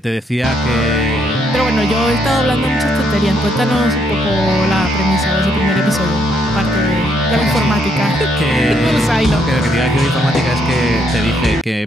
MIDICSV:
0, 0, Header, 1, 4, 480
1, 0, Start_track
1, 0, Tempo, 733496
1, 287, Time_signature, 6, 3, 24, 8
1, 7600, End_track
2, 0, Start_track
2, 0, Title_t, "Distorted electric guitar"
2, 0, Program_c, 0, 30
2, 289, Note_on_c, 0, 50, 77
2, 292, Note_on_c, 0, 57, 80
2, 298, Note_on_c, 0, 62, 83
2, 521, Note_off_c, 0, 62, 0
2, 525, Note_off_c, 0, 57, 0
2, 526, Note_off_c, 0, 50, 0
2, 529, Note_on_c, 0, 62, 78
2, 532, Note_on_c, 0, 57, 69
2, 534, Note_on_c, 0, 50, 66
2, 753, Note_off_c, 0, 50, 0
2, 757, Note_off_c, 0, 57, 0
2, 761, Note_on_c, 0, 50, 64
2, 764, Note_off_c, 0, 62, 0
2, 765, Note_on_c, 0, 57, 67
2, 772, Note_on_c, 0, 62, 72
2, 998, Note_off_c, 0, 62, 0
2, 1004, Note_off_c, 0, 57, 0
2, 1005, Note_off_c, 0, 50, 0
2, 1006, Note_on_c, 0, 62, 66
2, 1012, Note_on_c, 0, 57, 61
2, 1017, Note_on_c, 0, 50, 59
2, 1237, Note_off_c, 0, 50, 0
2, 1240, Note_off_c, 0, 57, 0
2, 1242, Note_off_c, 0, 62, 0
2, 1245, Note_on_c, 0, 50, 65
2, 1248, Note_on_c, 0, 57, 67
2, 1250, Note_on_c, 0, 62, 72
2, 1475, Note_off_c, 0, 62, 0
2, 1482, Note_off_c, 0, 57, 0
2, 1483, Note_on_c, 0, 62, 76
2, 1484, Note_off_c, 0, 50, 0
2, 1489, Note_on_c, 0, 57, 67
2, 1492, Note_on_c, 0, 50, 61
2, 1715, Note_off_c, 0, 50, 0
2, 1722, Note_on_c, 0, 50, 75
2, 1723, Note_off_c, 0, 57, 0
2, 1725, Note_off_c, 0, 62, 0
2, 1730, Note_on_c, 0, 57, 81
2, 1733, Note_on_c, 0, 62, 89
2, 1963, Note_off_c, 0, 62, 0
2, 1967, Note_off_c, 0, 50, 0
2, 1968, Note_off_c, 0, 57, 0
2, 1970, Note_on_c, 0, 62, 80
2, 1976, Note_on_c, 0, 57, 66
2, 1981, Note_on_c, 0, 50, 65
2, 2194, Note_off_c, 0, 50, 0
2, 2200, Note_off_c, 0, 57, 0
2, 2202, Note_on_c, 0, 50, 71
2, 2205, Note_off_c, 0, 62, 0
2, 2208, Note_on_c, 0, 57, 76
2, 2212, Note_on_c, 0, 62, 79
2, 2443, Note_off_c, 0, 62, 0
2, 2447, Note_off_c, 0, 50, 0
2, 2450, Note_off_c, 0, 57, 0
2, 2451, Note_on_c, 0, 62, 80
2, 2457, Note_on_c, 0, 57, 63
2, 2460, Note_on_c, 0, 50, 58
2, 2688, Note_off_c, 0, 50, 0
2, 2691, Note_off_c, 0, 62, 0
2, 2692, Note_off_c, 0, 57, 0
2, 2696, Note_on_c, 0, 50, 74
2, 2700, Note_on_c, 0, 57, 69
2, 2700, Note_on_c, 0, 62, 78
2, 2925, Note_off_c, 0, 62, 0
2, 2928, Note_off_c, 0, 57, 0
2, 2931, Note_off_c, 0, 50, 0
2, 2933, Note_on_c, 0, 62, 78
2, 2936, Note_on_c, 0, 57, 66
2, 2938, Note_on_c, 0, 50, 59
2, 3161, Note_off_c, 0, 50, 0
2, 3166, Note_off_c, 0, 57, 0
2, 3169, Note_off_c, 0, 62, 0
2, 3169, Note_on_c, 0, 50, 77
2, 3174, Note_on_c, 0, 57, 92
2, 3177, Note_on_c, 0, 62, 91
2, 3408, Note_off_c, 0, 62, 0
2, 3411, Note_off_c, 0, 50, 0
2, 3413, Note_off_c, 0, 57, 0
2, 3416, Note_on_c, 0, 62, 83
2, 3420, Note_on_c, 0, 57, 78
2, 3421, Note_on_c, 0, 50, 61
2, 3641, Note_off_c, 0, 50, 0
2, 3646, Note_off_c, 0, 57, 0
2, 3649, Note_on_c, 0, 50, 73
2, 3654, Note_off_c, 0, 62, 0
2, 3654, Note_on_c, 0, 57, 66
2, 3660, Note_on_c, 0, 62, 87
2, 3879, Note_off_c, 0, 62, 0
2, 3883, Note_off_c, 0, 57, 0
2, 3886, Note_off_c, 0, 50, 0
2, 3887, Note_on_c, 0, 62, 72
2, 3891, Note_on_c, 0, 57, 59
2, 3894, Note_on_c, 0, 50, 55
2, 4123, Note_off_c, 0, 50, 0
2, 4129, Note_off_c, 0, 57, 0
2, 4129, Note_off_c, 0, 62, 0
2, 4131, Note_on_c, 0, 50, 66
2, 4136, Note_on_c, 0, 57, 70
2, 4142, Note_on_c, 0, 62, 73
2, 4359, Note_off_c, 0, 62, 0
2, 4365, Note_off_c, 0, 57, 0
2, 4367, Note_on_c, 0, 62, 75
2, 4369, Note_off_c, 0, 50, 0
2, 4373, Note_on_c, 0, 57, 68
2, 4376, Note_on_c, 0, 50, 66
2, 4601, Note_off_c, 0, 50, 0
2, 4606, Note_off_c, 0, 57, 0
2, 4608, Note_on_c, 0, 50, 85
2, 4609, Note_off_c, 0, 62, 0
2, 4614, Note_on_c, 0, 57, 82
2, 4619, Note_on_c, 0, 62, 82
2, 4842, Note_off_c, 0, 62, 0
2, 4847, Note_off_c, 0, 57, 0
2, 4849, Note_on_c, 0, 62, 76
2, 4850, Note_off_c, 0, 50, 0
2, 4855, Note_on_c, 0, 57, 72
2, 4858, Note_on_c, 0, 50, 62
2, 5085, Note_off_c, 0, 50, 0
2, 5088, Note_off_c, 0, 57, 0
2, 5090, Note_off_c, 0, 62, 0
2, 5093, Note_on_c, 0, 50, 61
2, 5096, Note_on_c, 0, 57, 67
2, 5099, Note_on_c, 0, 62, 68
2, 5318, Note_off_c, 0, 62, 0
2, 5323, Note_off_c, 0, 57, 0
2, 5326, Note_on_c, 0, 62, 76
2, 5327, Note_off_c, 0, 50, 0
2, 5331, Note_on_c, 0, 57, 63
2, 5334, Note_on_c, 0, 50, 52
2, 5555, Note_off_c, 0, 50, 0
2, 5557, Note_off_c, 0, 57, 0
2, 5562, Note_off_c, 0, 62, 0
2, 5563, Note_on_c, 0, 50, 63
2, 5565, Note_on_c, 0, 57, 73
2, 5570, Note_on_c, 0, 62, 76
2, 5800, Note_off_c, 0, 62, 0
2, 5804, Note_off_c, 0, 57, 0
2, 5807, Note_off_c, 0, 50, 0
2, 5808, Note_on_c, 0, 62, 72
2, 5812, Note_on_c, 0, 57, 66
2, 5814, Note_on_c, 0, 50, 58
2, 6049, Note_off_c, 0, 62, 0
2, 6051, Note_off_c, 0, 57, 0
2, 6052, Note_off_c, 0, 50, 0
2, 6052, Note_on_c, 0, 40, 87
2, 6055, Note_on_c, 0, 52, 90
2, 6056, Note_on_c, 0, 47, 85
2, 6283, Note_off_c, 0, 52, 0
2, 6288, Note_off_c, 0, 47, 0
2, 6290, Note_on_c, 0, 52, 69
2, 6291, Note_off_c, 0, 40, 0
2, 6296, Note_on_c, 0, 47, 71
2, 6300, Note_on_c, 0, 40, 56
2, 6516, Note_off_c, 0, 40, 0
2, 6520, Note_off_c, 0, 47, 0
2, 6523, Note_off_c, 0, 52, 0
2, 6524, Note_on_c, 0, 40, 69
2, 6528, Note_on_c, 0, 47, 70
2, 6531, Note_on_c, 0, 52, 78
2, 6759, Note_off_c, 0, 52, 0
2, 6763, Note_off_c, 0, 47, 0
2, 6764, Note_off_c, 0, 40, 0
2, 6767, Note_on_c, 0, 52, 68
2, 6771, Note_on_c, 0, 47, 65
2, 6772, Note_on_c, 0, 40, 60
2, 7002, Note_off_c, 0, 40, 0
2, 7004, Note_off_c, 0, 47, 0
2, 7008, Note_off_c, 0, 52, 0
2, 7010, Note_on_c, 0, 40, 66
2, 7012, Note_on_c, 0, 47, 68
2, 7015, Note_on_c, 0, 52, 73
2, 7244, Note_off_c, 0, 52, 0
2, 7248, Note_off_c, 0, 47, 0
2, 7249, Note_off_c, 0, 40, 0
2, 7252, Note_on_c, 0, 52, 64
2, 7256, Note_on_c, 0, 47, 66
2, 7259, Note_on_c, 0, 40, 62
2, 7480, Note_off_c, 0, 40, 0
2, 7481, Note_off_c, 0, 47, 0
2, 7486, Note_off_c, 0, 52, 0
2, 7488, Note_on_c, 0, 40, 82
2, 7489, Note_on_c, 0, 47, 86
2, 7494, Note_on_c, 0, 52, 93
2, 7600, Note_off_c, 0, 40, 0
2, 7600, Note_off_c, 0, 47, 0
2, 7600, Note_off_c, 0, 52, 0
2, 7600, End_track
3, 0, Start_track
3, 0, Title_t, "Picked electric bass"
3, 0, Program_c, 1, 34
3, 285, Note_on_c, 1, 38, 88
3, 823, Note_off_c, 1, 38, 0
3, 881, Note_on_c, 1, 48, 77
3, 992, Note_off_c, 1, 48, 0
3, 1005, Note_on_c, 1, 38, 74
3, 1329, Note_off_c, 1, 38, 0
3, 1364, Note_on_c, 1, 33, 82
3, 1688, Note_off_c, 1, 33, 0
3, 1724, Note_on_c, 1, 38, 86
3, 2263, Note_off_c, 1, 38, 0
3, 2325, Note_on_c, 1, 48, 84
3, 2435, Note_off_c, 1, 48, 0
3, 2444, Note_on_c, 1, 38, 83
3, 2769, Note_off_c, 1, 38, 0
3, 2809, Note_on_c, 1, 33, 84
3, 3132, Note_off_c, 1, 33, 0
3, 3166, Note_on_c, 1, 38, 90
3, 3704, Note_off_c, 1, 38, 0
3, 3766, Note_on_c, 1, 48, 86
3, 3876, Note_off_c, 1, 48, 0
3, 3881, Note_on_c, 1, 38, 81
3, 4207, Note_off_c, 1, 38, 0
3, 4242, Note_on_c, 1, 33, 83
3, 4568, Note_off_c, 1, 33, 0
3, 4601, Note_on_c, 1, 38, 84
3, 5141, Note_off_c, 1, 38, 0
3, 5206, Note_on_c, 1, 48, 84
3, 5315, Note_off_c, 1, 48, 0
3, 5330, Note_on_c, 1, 38, 85
3, 5652, Note_off_c, 1, 38, 0
3, 5680, Note_on_c, 1, 33, 86
3, 6006, Note_off_c, 1, 33, 0
3, 6051, Note_on_c, 1, 38, 92
3, 6586, Note_off_c, 1, 38, 0
3, 6644, Note_on_c, 1, 50, 80
3, 6754, Note_off_c, 1, 50, 0
3, 6761, Note_on_c, 1, 38, 79
3, 7085, Note_off_c, 1, 38, 0
3, 7121, Note_on_c, 1, 35, 84
3, 7446, Note_off_c, 1, 35, 0
3, 7490, Note_on_c, 1, 38, 86
3, 7600, Note_off_c, 1, 38, 0
3, 7600, End_track
4, 0, Start_track
4, 0, Title_t, "Drums"
4, 6049, Note_on_c, 9, 42, 95
4, 6052, Note_on_c, 9, 36, 106
4, 6115, Note_off_c, 9, 42, 0
4, 6117, Note_off_c, 9, 36, 0
4, 6293, Note_on_c, 9, 42, 65
4, 6358, Note_off_c, 9, 42, 0
4, 6531, Note_on_c, 9, 42, 66
4, 6597, Note_off_c, 9, 42, 0
4, 6770, Note_on_c, 9, 42, 86
4, 6772, Note_on_c, 9, 38, 104
4, 6836, Note_off_c, 9, 42, 0
4, 6838, Note_off_c, 9, 38, 0
4, 7008, Note_on_c, 9, 42, 62
4, 7074, Note_off_c, 9, 42, 0
4, 7250, Note_on_c, 9, 42, 68
4, 7316, Note_off_c, 9, 42, 0
4, 7488, Note_on_c, 9, 42, 86
4, 7491, Note_on_c, 9, 36, 108
4, 7554, Note_off_c, 9, 42, 0
4, 7556, Note_off_c, 9, 36, 0
4, 7600, End_track
0, 0, End_of_file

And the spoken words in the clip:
te decía que pero bueno yo he estado hablando muchas tonterías cuéntanos un poco la premisa o ese primer episodio aparte de la sí. informática que, no, que lo que te iba a decir de informática es que te dije que